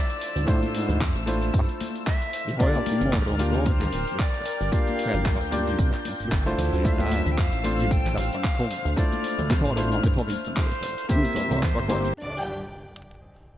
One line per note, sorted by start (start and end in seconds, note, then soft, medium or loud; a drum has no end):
0.00 0.44 A3 medium
0.00 0.45 D4 medium
0.00 0.45 E4 medium
0.00 0.45 F4 medium
0.00 0.45 C5 medium
0.00 2.56 C5 medium
0.00 0.50 D5 loud
0.00 2.56 E6 medium
0.10 closed hi-hat soft
0.10 shaker soft
0.21 open hi-hat loud
0.36 0.45 D2 loud
0.36 closed hi-hat soft
0.36 shaker medium
0.47 1.24 A3 medium
0.47 1.24 D4 medium
0.47 1.24 E4 medium
0.47 1.25 F4 medium
0.47 1.01 C5 medium
0.47 1.25 C5 medium
0.47 kick loud
0.47 closed hi-hat loud
0.47 shaker medium
0.62 closed hi-hat soft
0.62 high conga medium
0.62 shaker soft
0.75 open hi-hat loud
0.89 1.02 D2 loud
0.89 closed hi-hat soft
0.89 low conga medium
0.89 shaker medium
1.01 1.13 F2 medium
1.01 kick loud
1.01 clap loud
1.01 closed hi-hat loud
1.01 shaker medium
1.15 1.51 A1 medium
1.15 closed hi-hat soft
1.15 shaker soft
1.26 2.57 A3 medium
1.26 2.57 D4 medium
1.26 2.57 E4 medium
1.26 2.58 F4 medium
1.26 2.58 C5 medium
1.26 open hi-hat loud
1.26 high conga medium
1.42 closed hi-hat soft
1.42 shaker medium
1.54 1.66 G2 medium
1.54 kick loud
1.54 closed hi-hat medium
1.54 shaker medium
1.69 closed hi-hat soft
1.69 shaker soft
1.80 open hi-hat loud
1.80 high conga medium
1.95 closed hi-hat soft
1.95 shaker medium
2.07 2.56 E5 loud
2.07 kick loud
2.07 clap loud
2.07 closed hi-hat medium
2.07 shaker medium
2.22 closed hi-hat soft
2.22 shaker soft
2.33 open hi-hat loud
2.48 closed hi-hat soft
2.48 shaker medium
2.59 3.36 A#3 medium
2.59 3.37 D4 medium
2.59 3.37 F4 medium
2.59 3.37 G4 medium
2.59 6.54 A#4 medium
2.59 3.36 D5 loud
2.59 3.37 D5 medium
2.59 6.54 G5 medium
2.59 4.70 F6 medium
2.59 kick loud
2.59 closed hi-hat medium
2.59 shaker medium
2.75 closed hi-hat soft
2.75 high conga medium
2.75 shaker soft
2.86 open hi-hat loud
2.86 high conga medium
3.01 3.14 G1 loud
3.01 closed hi-hat soft
3.01 low conga medium
3.01 shaker medium
3.13 3.25 A#1 medium
3.13 kick loud
3.13 clap loud
3.13 closed hi-hat medium
3.13 shaker medium
3.28 3.90 D2 medium
3.28 closed hi-hat soft
3.28 shaker soft
3.38 4.69 A#3 medium
3.38 4.69 D4 medium
3.38 4.69 F4 medium
3.38 4.70 G4 medium
3.38 4.70 D5 medium
3.38 open hi-hat loud
3.38 high conga medium
3.54 closed hi-hat soft
3.54 shaker medium
3.66 4.22 C5 medium
3.66 kick loud
3.66 closed hi-hat medium
3.66 shaker medium
3.81 clap soft
3.81 closed hi-hat soft
3.81 low conga medium
3.81 shaker soft
3.92 4.05 D1 loud
3.92 open hi-hat loud
4.07 closed hi-hat soft
4.07 shaker medium
4.19 4.74 D5 loud
4.19 kick loud
4.19 clap loud
4.19 closed hi-hat medium
4.19 shaker medium
4.34 closed hi-hat soft
4.34 shaker soft
4.46 open hi-hat loud
4.61 4.70 G1 loud
4.61 closed hi-hat soft
4.61 shaker medium
4.72 5.49 A#3 medium
4.72 5.49 D4 medium
4.72 5.49 F4 medium
4.72 5.50 G4 medium
4.72 5.50 D5 medium
4.72 5.52 F5 loud
4.72 6.56 G6 medium
4.72 kick loud
4.72 closed hi-hat medium
4.72 shaker medium
4.87 closed hi-hat soft
4.87 high conga medium
4.87 shaker soft
4.99 open hi-hat loud
5.14 5.27 G1 loud
5.14 closed hi-hat soft
5.14 low conga medium
5.14 shaker medium
5.25 5.38 A#1 medium
5.25 kick loud
5.25 clap loud
5.25 closed hi-hat medium
5.25 shaker medium
5.40 5.75 D2 medium
5.40 closed hi-hat soft
5.40 shaker soft
5.51 6.43 A#3 medium
5.51 6.43 D4 medium
5.51 6.44 F4 medium
5.51 6.44 G4 medium
5.51 6.44 D5 medium
5.51 open hi-hat loud
5.51 high conga medium
5.67 closed hi-hat soft
5.67 shaker medium
5.79 5.91 C2 medium
5.79 kick loud
5.79 closed hi-hat medium
5.79 shaker medium
5.93 clap soft
5.93 closed hi-hat soft
5.93 shaker soft
6.05 open hi-hat loud
6.05 high conga medium
6.20 6.29 G1 soft
6.20 closed hi-hat soft
6.20 shaker medium
6.32 6.54 G1 medium
6.32 kick loud
6.32 clap loud
6.32 closed hi-hat medium
6.32 shaker medium
6.46 6.82 A3 medium
6.46 6.82 D4 medium
6.46 6.82 E4 medium
6.46 6.82 F4 medium
6.46 6.82 C5 loud
6.46 closed hi-hat soft
6.46 shaker soft
6.58 6.70 D2 medium
6.58 11.06 C5 medium
6.58 8.69 E6 medium
6.58 open hi-hat loud
6.58 low conga medium
6.73 7.22 D2 loud
6.73 closed hi-hat soft
6.73 shaker medium
6.84 7.61 A3 medium
6.84 7.61 D4 medium
6.84 7.62 E4 medium
6.84 7.62 F4 medium
6.84 7.62 C5 medium
6.84 6.94 E5 loud
6.84 kick loud
6.84 closed hi-hat medium
6.84 shaker medium
6.93 7.03 F5 medium
7.00 7.33 E5 loud
7.00 closed hi-hat soft
7.00 high conga medium
7.00 shaker soft
7.11 open hi-hat loud
7.11 high conga medium
7.26 7.39 D2 loud
7.26 closed hi-hat soft
7.26 low conga medium
7.26 shaker medium
7.32 7.40 G5 medium
7.38 7.50 F2 medium
7.38 7.93 F5 loud
7.38 kick loud
7.38 clap loud
7.38 closed hi-hat medium
7.38 shaker medium
7.52 8.14 A1 medium
7.52 closed hi-hat soft
7.52 shaker soft
7.63 8.94 A3 medium
7.63 8.94 C4 medium
7.63 8.94 D4 medium
7.63 8.95 F4 medium
7.63 8.95 C5 medium
7.63 open hi-hat loud
7.63 high conga medium
7.79 closed hi-hat soft
7.79 shaker medium
7.91 8.18 G5 loud
7.91 kick loud
7.91 closed hi-hat medium
7.91 shaker medium
8.06 clap soft
8.06 closed hi-hat soft
8.06 low conga medium
8.06 shaker soft
8.17 8.30 A1 loud
8.17 8.94 F5 loud
8.17 open hi-hat loud
8.32 closed hi-hat soft
8.32 shaker medium
8.44 kick loud
8.44 clap loud
8.44 closed hi-hat medium
8.44 shaker medium
8.59 closed hi-hat soft
8.59 shaker soft
8.70 11.07 F6 medium
8.70 open hi-hat loud
8.85 8.95 D2 medium
8.85 closed hi-hat soft
8.85 shaker medium
8.96 9.74 A3 medium
8.96 9.74 D4 medium
8.96 9.74 E4 medium
8.96 9.74 F4 medium
8.96 9.75 C5 medium
8.96 9.51 D5 loud
8.96 kick loud
8.96 closed hi-hat medium
8.96 shaker medium
9.12 closed hi-hat soft
9.12 high conga medium
9.12 shaker soft
9.24 open hi-hat loud
9.38 9.52 D2 loud
9.38 closed hi-hat soft
9.38 low conga medium
9.38 shaker medium
9.50 9.63 F2 medium
9.50 10.03 C5 medium
9.50 kick loud
9.50 clap loud
9.50 closed hi-hat medium
9.50 shaker medium
9.65 10.00 A1 medium
9.65 closed hi-hat soft
9.65 shaker soft
9.76 11.06 A3 medium
9.76 11.06 D4 medium
9.76 11.07 E4 medium
9.76 11.07 F4 medium
9.76 11.07 C5 medium
9.76 open hi-hat loud
9.76 high conga medium
9.92 closed hi-hat soft
9.92 shaker medium
10.03 10.16 G2 medium
10.03 kick loud
10.03 closed hi-hat medium
10.03 shaker medium
10.18 closed hi-hat soft
10.18 shaker soft
10.30 open hi-hat medium
10.30 high conga medium
10.45 closed hi-hat soft
10.45 shaker medium
10.56 11.06 C5 loud
10.56 kick loud
10.56 clap loud
10.56 closed hi-hat medium
10.56 shaker medium
10.71 closed hi-hat soft
10.71 shaker soft
10.83 open hi-hat loud
10.98 closed hi-hat soft
10.98 shaker medium
11.09 11.86 A#3 medium
11.09 11.86 C4 medium
11.09 11.87 E4 medium
11.09 11.87 G4 medium
11.09 12.14 A#4 medium
11.09 11.87 C5 medium
11.09 11.65 E5 loud
11.09 12.14 E5 medium
11.09 12.14 C6 medium
11.09 kick loud
11.09 closed hi-hat loud
11.09 shaker medium
11.24 closed hi-hat soft
11.24 high conga medium
11.24 shaker soft
11.36 open hi-hat loud
11.36 high conga medium
11.51 11.64 C2 loud
11.51 closed hi-hat soft
11.51 low conga medium
11.51 shaker medium
11.63 11.75 E2 medium
11.63 12.14 C5 loud
11.63 kick loud
11.63 clap loud
11.63 closed hi-hat medium
11.63 shaker medium
11.77 12.14 G1 medium
11.77 closed hi-hat soft
11.77 shaker soft
11.88 12.14 A#3 medium
11.88 12.14 C4 medium
11.88 12.14 E4 medium
11.88 12.14 G4 medium
11.88 12.14 C5 medium
11.88 open hi-hat loud
11.88 high conga medium
12.04 closed hi-hat soft
12.04 shaker medium